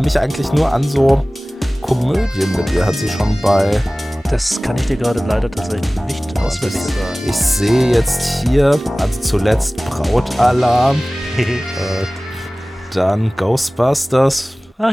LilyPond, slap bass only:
\new Staff \with { instrumentName = "Slap bass" } { \clef bass \time 4/4 \key f \mixolydian \tempo 4 = 114 ees,16 r8 bes,,16 r8. ees,16 bes,,16 r4 r16 c,16 r16 | f,16 r8 c,16 r8. f,16 c,16 r16 f,8. ees,8. | f,16 r8 c,16 r8. f,16 c,16 r16 f,8. ees,8. | bes,,16 r8 f,16 r8. bes,,16 f,16 r16 bes,,8. f,,8. |
ees,16 r8 bes,,16 r8. ees,16 bes,,16 r16 ees,8. c,8. | f,1~ | f,1 | }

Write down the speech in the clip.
mich eigentlich nur an so Komödien mit ihr, hat sie schon bei das kann ich dir gerade leider tatsächlich nicht also auswendig ich, sagen. Ich sehe jetzt hier, also zuletzt Brautalarm, äh, dann Ghostbusters. Ach